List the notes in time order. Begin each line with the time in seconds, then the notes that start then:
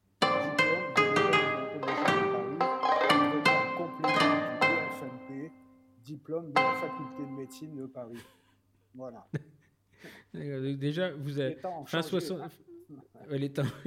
0.22 C4 D5
0.44 D4
0.58 C5
0.96 G#3 G#4
1.16 G3 G4
1.33 G#3 G#4
1.83 C5
1.88 G#3 G4 G#4
1.92 D#4
1.97 D4
2.02 G3 G#3 C4
2.08 G4
2.61 C4
2.83 G#5 C6
2.89 D#5 G5
2.96 D5
3.01 G#4 C5
3.09 D4 D#4 G4 D5
3.45 C4 C5
4.04 C4 C6
4.09 G#5
4.14 D#5 G5
4.20 D4 D5
4.61 C4 C5
6.56 C4 C5